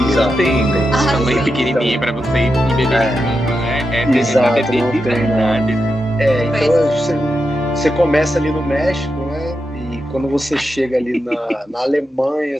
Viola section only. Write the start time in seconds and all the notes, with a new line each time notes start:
0.15 G4
0.44 G4
0.74 G4
1.04 G4
1.33 F4
1.63 F4
1.93 F4
2.23 E4
2.54 E4
2.85 E4
3.15 D4
3.47 D4
3.79 D4
4.12 D4
4.46 D4
4.80 D4
5.15 C#4
5.52 C#4
5.88 C#4
6.27 F4